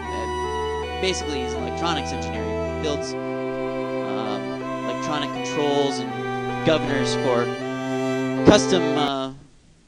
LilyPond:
<<
  \new Staff \with { instrumentName = "Violin" } { \time 4/4 \key c \lydian \tempo 4 = 79 b''4 fis''4 g''4 e''4 | c''4. d''8 e''4 fis''4 | g''4 d''4 e''4 c''8 e''16 fis''16 | }
  \new Staff \with { instrumentName = "Viola" } { \time 4/4 \key c \lydian fis'8 a'8 b'8 a'8 g'8 b'8 a'8 g'8~ | g'2 c''4 b'8 a'8 | g'8 b'8 a'8 g'8 g'4 a'4 | }
  \new Staff \with { instrumentName = "Violin" } { \time 4/4 \key c \lydian fis'4 fis'4 e'4 e'4 | e'2 e'4 fis'4 | g'4 g'4 g'4 g'4 | }
  \new Staff \with { instrumentName = "Cello" } { \clef bass \time 4/4 \key c \lydian dis,2 e,2 | c1 | b,2 c2 | }
>>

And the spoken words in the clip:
Uh, basically, he's an electronics engineer. He builds um, electronic controls and governors for custom uh,